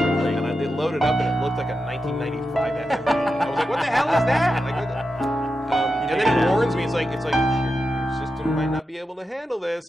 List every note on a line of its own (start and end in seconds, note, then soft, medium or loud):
0.00 0.99 G2 soft
0.00 0.98 D#3 soft
0.00 0.99 A3 soft
0.00 0.99 C4 soft
0.00 0.99 F4 soft
0.00 1.02 F5 medium
1.01 4.09 B1 soft
1.01 2.56 F#5 medium
2.04 3.71 D3 soft
2.56 3.08 E5 medium
3.06 4.09 C#4 soft
3.06 4.09 E4 soft
3.06 4.12 D5 medium
4.13 6.22 B1 medium
4.13 5.73 E5 medium
5.20 6.22 C#4 soft
5.20 6.22 G#4 soft
5.72 6.26 F#5 medium
6.25 7.30 B1 soft
6.25 7.30 E3 soft
6.25 7.30 A3 soft
6.25 7.30 C#4 soft
6.25 7.30 G4 soft
6.25 7.33 A5 medium
7.33 8.79 C2 medium
7.33 8.79 G5 medium
8.45 8.79 D#3 soft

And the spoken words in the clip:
Really? And I, it loaded up and it looked like a 1995 FMV. I was like, "What the hell is that?" Like, the- um, and then it, it warns me. It's like it's like your your system might not be able to handle this.